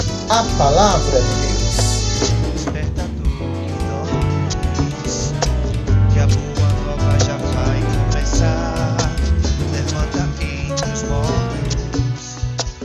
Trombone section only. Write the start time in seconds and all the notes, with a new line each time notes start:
0.06 F#3 A3 C#4 E4
0.34 D3 B3 F#4 G4
0.75 G3 D4 F#4 A4
1.18 D3 G3 B3 F#4
1.60 F#3 G3 B3 D4
1.73 D3 G#3 B3 F#4
2.01 F#3 B3 D4 G#4
3.40 F#3 A3 C#4 E4
3.68 E3 A3 C#4 G4
4.08 F#3 C#4 E4 A4
4.49 E3 A3 C#4 F#4
4.90 D#3 G3 A3 D4
5.31 D3 G3 A3 D#4
5.45 D3 G3 A3 D#4
5.74 D#3 G3 A3 D4
5.87 D#3 A3 D4 G4
6.70 D3 G3 B3 F#4
6.98 G3 B3 D4 E4
7.40 G3 B3 D4 E4
7.82 D3 F#3 B3 G4
7.95 D3 G3 B3 F#4
8.22 E3 G3 B3 C#4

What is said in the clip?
a palavra de Deus. Desperta tu que dormes, que a boa nova já vai começar levanta entre os mortos